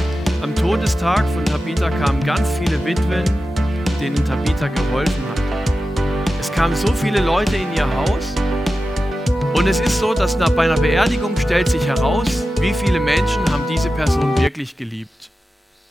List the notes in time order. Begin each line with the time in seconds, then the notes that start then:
Already playing: D2 D3 F3 A3 D4 F4 A4
0.26 D2 F3 A3 D4 F4 B4, snare, closed hi-hat
0.56 D2 F3 A3 D4 F4 A4, closed hi-hat
0.72 F3 A3 D4 F4 C5
0.86 D2 F3 A3 D4 F4 A4, kick, closed hi-hat
1.16 D2 F3 A3 D4 F4 A4, closed hi-hat, mid tom
1.46 D2 F3 A3 D4 F4 B4, snare, closed hi-hat
1.76 D2 F3 A3 D4 F4 A4, closed hi-hat, mid tom
1.91 F3 A3 D4 F4 A4
2.06 D2 F3 A3 D4 F4 A4, kick, closed hi-hat
2.22 mid tom
2.36 D2 F3 A3 D4 F4 A4, closed hi-hat
2.66 D2 F3 A3 D4 F4 B4, snare, closed hi-hat
2.96 D2 F3 A3 D4 F4 A4, closed hi-hat
3.11 F3 A3 D4 F4 C5
3.26 D2 F3 A3 D4 F4 A4, kick, closed hi-hat
3.56 D2 F3 A3 D4 F4 A4, closed hi-hat
3.86 D2 F3 A3 D4 F4 B4, snare, closed hi-hat
4.16 D2 F3 A3 D4 F4 A4, closed hi-hat
4.32 F3 A3 D4 F4 A4
4.46 G1 G2 G3 B3 D4 G4 B4, kick, closed hi-hat
4.61 mid tom
4.76 G1 G2 G3 B3 D4 G4 B4, snare, closed hi-hat
5.06 G1 G2 G3 B3 D4 G4 D5, snare, closed hi-hat
5.36 G1 G2 G3 B3 D4 G4 B4, closed hi-hat
5.51 G2 G3 B3 D4 G4 E5
5.66 G1 G2 G3 B3 D4 G4 B4, kick, closed hi-hat
5.96 G1 G2 G3 B3 D4 G4 B4, closed hi-hat, mid tom
6.26 G1 G2 G3 B3 D4 G4 D5, snare, closed hi-hat
6.56 G1 G2 G3 B3 D4 G4 B4, closed hi-hat, mid tom
6.71 G2 G3 B3 D4 G4 B4
6.86 G1 G2 G3 B3 D4 G4 B4, kick, closed hi-hat
7.02 mid tom
7.16 G1 G2 G3 B3 D4 G4 B4, closed hi-hat
7.46 G1 G2 G3 B3 D4 G4 D5, snare, closed hi-hat
7.76 G1 G2 G3 B3 D4 G4 B4, closed hi-hat
7.91 G2 G3 B3 D4 G4 E5
8.06 G1 G2 G3 B3 D4 G4 B4, kick, closed hi-hat
8.36 G1 G2 G3 B3 D4 G4 B4, closed hi-hat
8.51 G2 G3 B3 D4 G4 D5
8.66 G1 G2 G3 B3 D4 G4 D5, snare, closed hi-hat
8.96 G1 G3 B3 D4 G4 D5, closed hi-hat
9.11 G3 B3 D4 G4 B4
9.26 A1 E3 A3 B3 A4 B4, kick, closed hi-hat
9.41 mid tom
9.56 A1 B4, snare, closed hi-hat
9.86 A1 B3, snare, closed hi-hat
10.16 A1 E5, closed hi-hat
10.46 A1 B3 B4, kick, closed hi-hat
10.76 A1 A4, closed hi-hat, mid tom
11.06 A1 B3, snare, closed hi-hat
11.36 A1 B4, closed hi-hat, mid tom
11.66 A1 B3, kick, closed hi-hat
11.81 mid tom
11.96 A1 E5, closed hi-hat
12.26 A1 B3 B4, snare, closed hi-hat
12.56 A1 A4, closed hi-hat
12.86 A1 B3, kick, closed hi-hat
13.16 A1 B4, closed hi-hat
13.46 A1 B3, snare, closed hi-hat
13.76 A1 E5, closed hi-hat
14.06 E2 G3 B3 G4, kick, closed hi-hat
14.22 mid tom
14.36 E2 G4, snare, closed hi-hat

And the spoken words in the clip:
Am Todestag von Tabitha kamen ganz viele Witwen, denen Tabitha geholfen hat. Es kamen so viele Leute in ihr Haus. Und es ist so, dass bei einer Beerdigung stellt sich heraus, wie viele Menschen haben diese Person wirklich geliebt.